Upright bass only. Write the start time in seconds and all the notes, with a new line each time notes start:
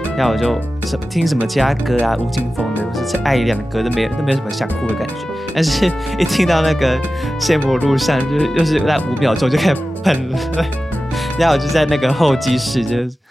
0.03 D2
1.01 A1
1.59 A#1
2.56 F2
3.14 A1
4.12 A2
4.69 E2
5.67 A1
6.26 D2
7.22 A1
7.81 G1
8.78 G2
9.35 F#2
10.32 C#2
10.91 B1
11.88 E2
12.47 A1